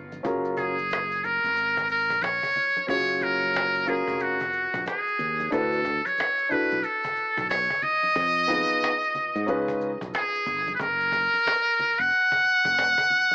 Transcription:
Already playing: G1
0.12 high conga, maracas
0.23 F#1 C#4 F4 F#4 G#4 A#4, cajon bass, maracas
0.45 maracas
0.57 G#4, cajon bass, low conga, maracas
0.79 high conga, maracas
0.91 cajon slap, high conga, maracas
1.11 maracas
1.24 A#4, cajon slap, low conga, maracas
1.44 G#1, cajon slap, maracas
1.57 cajon slap, maracas
1.77 cajon bass, maracas
1.89 A#4, cajon slap, maracas
2.10 A#1, cajon bass, high conga, maracas
2.22 C#5, cajon slap, high conga, maracas
2.43 cajon bass, maracas
2.56 cajon slap, low conga, maracas
2.77 high conga, maracas
2.87 F#1 C#4 F4 F#4 G#4 C#5, cajon bass, maracas
3.09 maracas
3.21 A#4, cajon bass, low conga, maracas
3.42 high conga, maracas
3.54 cajon slap, high conga, maracas
3.75 maracas
3.86 C#4 F4 F#4 G#4 A#4, low conga, maracas
4.08 F1, cajon bass, maracas
4.20 F#4, cajon slap, maracas
4.40 cajon bass, maracas
4.53 cajon slap, maracas
4.74 A#1, cajon bass, high conga, maracas
4.86 G#4, cajon slap, high conga, maracas
5.07 maracas
5.19 D#2, low conga, maracas
5.40 high conga, maracas
5.51 D2 D4 E4 F#4 A4 B4, cajon bass, maracas
5.72 maracas
5.84 cajon bass, low conga, maracas
6.06 C#5, cajon slap, high conga, maracas
6.18 cajon slap, high conga, maracas
6.39 maracas
6.49 D4 E4 F#4 A4 B4, cajon slap, low conga, maracas
6.71 B1, maracas
6.83 A4, cajon slap, maracas
7.03 cajon bass, maracas
7.16 maracas
7.37 B1, cajon bass, high conga, maracas
7.49 C#5, cajon slap, maracas
7.70 cajon bass, maracas
7.82 D#5, cajon slap, low conga, maracas
8.03 high conga, maracas
8.16 F2, cajon bass, maracas
8.36 maracas
8.47 B3 D#4 F4 G#4 B4, cajon bass, low conga, maracas
8.70 high conga, maracas
8.82 cajon slap, high conga, maracas
9.03 maracas
9.14 cajon slap, low conga, maracas
9.36 G#2, cajon slap, maracas
9.46 C#2 C#4 D#4 F4 G#4 B4, cajon slap, maracas
9.68 cajon bass, maracas
9.80 cajon slap, maracas
10.01 B1, cajon bass, high conga, maracas
10.14 G#4, cajon slap, maracas
10.35 maracas
10.46 G1, cajon slap, low conga, maracas
10.68 high conga, maracas
10.75 B4
10.79 F#1 A#4, cajon bass, maracas
11.00 maracas
11.12 cajon bass, low conga, maracas
11.33 cajon slap, high conga, maracas
11.46 cajon slap, high conga, maracas
11.67 maracas
11.78 cajon slap, low conga, maracas
11.99 F1 F#5, cajon slap, maracas
12.11 cajon slap, maracas
12.32 cajon bass, maracas
12.44 cajon slap, maracas
12.65 F1, cajon bass, high conga, maracas
12.77 cajon slap, maracas
12.98 cajon bass, maracas
13.10 cajon slap, low conga, maracas
13.31 high conga, maracas

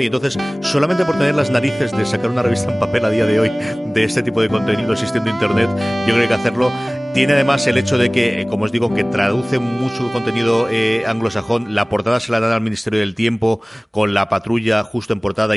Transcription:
Already playing: A#2 A3 C#4 G4
0.34 D3 G3 C4 F4
0.39 G4
0.64 E4
0.90 E4
1.12 G3 C4 F4
1.39 A2 D4
1.67 D4
1.91 G3 C4 F4
2.16 B3
2.42 G2 F3 B3 D4
2.69 D4
3.20 F3 B3 D4
3.46 D3
3.97 F3 B3 D4
4.49 C3 G3 B3 E4
4.74 E4
4.81 D4
4.89 E4
5.27 F4
5.51 G2 G3 B3 E4
5.81 G4
6.05 G3 B3 E4
6.59 C3 G4
6.88 D4
7.14 G3 B3 E4
7.70 G2
7.99 G3 B3 E4
8.86 C3 G3
8.91 B3 E4 G4

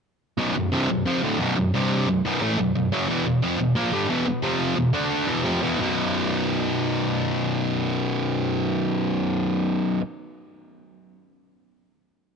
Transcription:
0.38 B1 F#2 B2
0.55 B1 F#2
0.72 C2 G2 C3
0.89 B1 F#2
1.06 F2 C3 F3
1.23 D2 A2 D3
1.39 B1 F#2 B2
1.56 B1 F#2
1.74 C2 G2 C3
2.08 B1 F#2
2.25 B1 F#2 B2
2.42 A2 E3 A3
2.59 B1 F#2
2.76 B1 F#2
2.92 F#2 C#3 F#3
3.09 E2 B2 E3
3.26 E2 B2
3.42 F2 C3 F3
3.59 E2 B2
3.75 A#2 F3 A#3
3.92 G2 D3 G3
4.08 E2 B2 E3
4.26 E2 B2
4.42 F2 C3 F3
4.76 E2 B2
4.93 D3 A3 D4
5.27 E2 B2 E3
5.44 F2 C3 F3
5.62 E2 B2 E3
5.77 B1 F#2
5.81 B2

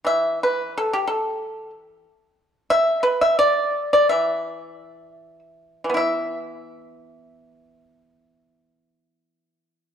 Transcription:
0.05 E3 E5
0.43 B4
0.78 A4
0.93 G4
1.07 A4
2.70 E5
3.03 B4
3.21 E5
3.39 D5
3.93 D5
4.09 E3 E5
5.84 E3
5.90 B3
5.94 E4 E5

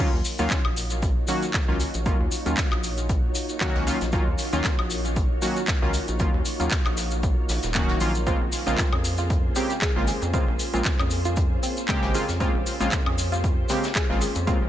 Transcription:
0.00 A#3 D#4 F4 F#4 C#5
0.13 D#2
0.25 open hi-hat, shaker
0.39 D#2 D#3 F#3 A#3 C#4 F4, snare, closed hi-hat, shaker
0.50 kick, snare, clap, closed hi-hat, shaker
0.65 A#1, high woodblock
0.76 closed hi-hat, open hi-hat, shaker
0.90 closed hi-hat, shaker
1.02 kick, closed hi-hat, shaker
1.28 D#3 F#3 A#3 C#4 F#4, closed hi-hat, open hi-hat, shaker
1.42 snare, closed hi-hat, shaker
1.54 kick, snare, clap, closed hi-hat, shaker
1.68 C#2 D#3 F#3 A#3 C#4 F4, snare
1.80 closed hi-hat, open hi-hat, shaker
1.94 A#1, closed hi-hat, shaker
2.06 D#3 F#3 A#3 C#4 F4, kick, closed hi-hat, shaker
2.20 D#2
2.31 closed hi-hat, open hi-hat, shaker
2.46 D#2 D#3 F#3 A#3 C#4 F4, closed hi-hat, shaker
2.57 kick, snare, clap, closed hi-hat, shaker
2.71 A#1, clap, high woodblock
2.83 closed hi-hat, open hi-hat, shaker
2.97 closed hi-hat, shaker
3.09 kick, closed hi-hat, shaker
3.35 closed hi-hat, open hi-hat, shaker
3.49 closed hi-hat, shaker
3.61 D#3 F#3 A#3 C#4 F#4, kick, snare, clap, closed hi-hat, shaker
3.75 C#2, snare, closed hi-hat
3.87 D#3 F#3 A#3 C#4 F4, snare, closed hi-hat, open hi-hat, shaker
4.01 A#1, snare, closed hi-hat, shaker
4.12 D#3 F#3 A#3 C#4 F4, kick, closed hi-hat, shaker
4.27 D#2
4.38 open hi-hat, shaker
4.53 D#2 D#3 F#3 A#3 C#4 F4, snare, closed hi-hat, shaker
4.64 kick, snare, clap, closed hi-hat, shaker
4.79 A#1, high woodblock
4.90 closed hi-hat, open hi-hat, shaker
5.05 closed hi-hat, shaker
5.16 kick, closed hi-hat, shaker
5.42 D#3 F#3 A#3 C#4 F#4, closed hi-hat, open hi-hat, shaker
5.56 snare, closed hi-hat, shaker
5.68 kick, snare, clap, closed hi-hat, shaker
5.82 C#2 D#3 F#3 A#3 C#4 F4, snare
5.93 closed hi-hat, open hi-hat, shaker
6.08 A#1, closed hi-hat, shaker
6.19 D#3 F#3 A#3 C#4 F4, kick, closed hi-hat, shaker
6.34 D#2
6.45 closed hi-hat, open hi-hat, shaker
6.60 D#2 D#3 F#3 A#3 C#4 F4, closed hi-hat, shaker
6.71 kick, snare, clap, closed hi-hat, shaker
6.85 A#1, clap, high woodblock
6.97 snare, closed hi-hat, open hi-hat, shaker
7.11 closed hi-hat, shaker
7.23 kick, closed hi-hat, shaker
7.49 A#1, snare, closed hi-hat, open hi-hat, shaker
7.62 D#1, snare, closed hi-hat, shaker
7.75 D#3 F#3 A#3 C#4 F#4, kick, snare, clap, closed hi-hat, shaker
7.89 snare, closed hi-hat
8.00 A#1 D#3 F#3 A#3 C#4 F4, closed hi-hat, open hi-hat, shaker
8.15 closed hi-hat, shaker
8.26 C#3 G#3 A#3 C4 C#4 F4 G#4 C5, kick, closed hi-hat, shaker
8.41 A#1
8.52 open hi-hat, shaker
8.66 A#1 C#3 G#3 A#3 C4 C#4 F4, snare, closed hi-hat, shaker
8.78 kick, snare, clap, closed hi-hat, shaker
8.93 F2 C#4, high woodblock
9.04 closed hi-hat, open hi-hat, shaker
9.18 F4, closed hi-hat, shaker
9.30 kick, closed hi-hat, shaker
9.56 C#3 G#3 A#3 C4 G4, closed hi-hat, open hi-hat, shaker
9.70 snare, closed hi-hat, shaker
9.82 G#4, kick, snare, clap, closed hi-hat, shaker
9.96 G#1 C#3 G#3 A#3 C4 F4, snare
10.07 G#4, closed hi-hat, open hi-hat, shaker
10.22 F2, closed hi-hat, shaker
10.33 C#3 G#3 A#3 C4 F4, kick, closed hi-hat, shaker
10.48 A#1
10.59 closed hi-hat, open hi-hat, shaker
10.73 A#1 C#3 G#3 A#3 C4 C#4 F4, closed hi-hat, shaker
10.85 kick, snare, clap, closed hi-hat, shaker
10.99 F2 C#4, clap, high woodblock
11.10 closed hi-hat, open hi-hat, shaker
11.25 F4, closed hi-hat, shaker
11.36 kick, closed hi-hat, shaker
11.63 C4, closed hi-hat, open hi-hat, shaker
11.77 closed hi-hat, shaker
11.88 C#3 G#3 A#3 C4 G4 G#4, kick, snare, clap, closed hi-hat, shaker
12.02 G#1, snare, closed hi-hat
12.14 C#3 G#3 A#3 C4 F4 G#4, snare, closed hi-hat, open hi-hat, shaker
12.29 F2, snare, closed hi-hat, shaker
12.40 C#3 G#3 A#3 C4 F4 G4, kick, closed hi-hat, shaker
12.55 A#1
12.66 open hi-hat, shaker
12.80 A#1 C#3 G#3 A#3 C4 C#4 F4, snare, closed hi-hat, shaker
12.91 kick, snare, clap, closed hi-hat, shaker
13.06 F2 C#4, high woodblock
13.18 closed hi-hat, open hi-hat, shaker
13.32 F4, closed hi-hat, shaker
13.44 kick, closed hi-hat, shaker
13.69 C#3 G#3 A#3 C4 G4, snare, closed hi-hat, open hi-hat, shaker
13.84 snare, closed hi-hat, shaker
13.95 G#4, kick, snare, clap, closed hi-hat, shaker
14.10 G#1 C#3 G#3 A#3 C4 F4, snare
14.21 G#4, closed hi-hat, open hi-hat, shaker
14.35 F2, closed hi-hat, shaker
14.47 C#3 G#3 A#3 C4 F4, kick, closed hi-hat, shaker
14.62 A#1

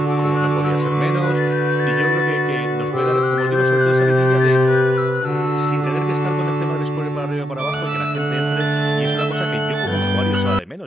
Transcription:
Already playing: D3
0.06 F#4 A4 D6
0.22 E6
0.35 F#6
0.49 D6
0.64 F#4 B4 E6
0.80 C6
0.93 D6
1.21 F#4 B4 F#6
1.37 A6
1.51 G6
1.80 A6
2.93 C3 G4 C5 E6
3.23 F#6
3.38 A6
3.50 G4 C5 G6
3.81 F#6
3.98 A6
4.08 G4 C5 G6
4.39 A6
4.54 G6
4.66 B4 F#6
4.98 E6
5.13 F#6
5.24 D3 F#4 A4 E6
5.83 F#4 A4 D6
7.58 D3 A3 D5 D6
7.72 F#5 F#6
7.86 E5 E6
8.15 A3 F#5 F#6
8.58 A5 A6
9.03 G5 G6
9.18 E5 E6
9.31 A3 F#5 F#6
9.76 A5 A6
9.89 G2 B3 G5 G6
10.33 F#5 F#6
10.46 E5 E6

